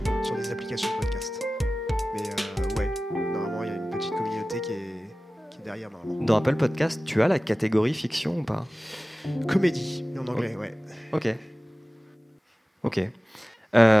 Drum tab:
HH |x-----x-----x-----------x-----x-----x-----x-----|x-----------x-----x-x-x-x-----x-x-x-x-----x-----|------------------------------------------------|------------------------------------------------|
SD |------------------------o-----------------------|------------------------o-----------------------|------------------------------------------------|------------------------------------------------|
BD |o-----------------------------o-----------------|o--------o--------------------o-----o-----------|------------------------------------------------|------------------------------------------------|

HH |------------------------------------------------|------------------------------------------------|------------------------------------------------|------------------------------------------------|
SD |------------------------------------------------|------------------------------------------------|------------------------------------------------|------------------------------------------------|
BD |------------------------------------------------|------------------------------------------------|------------------------------------------------|------------------------------------------------|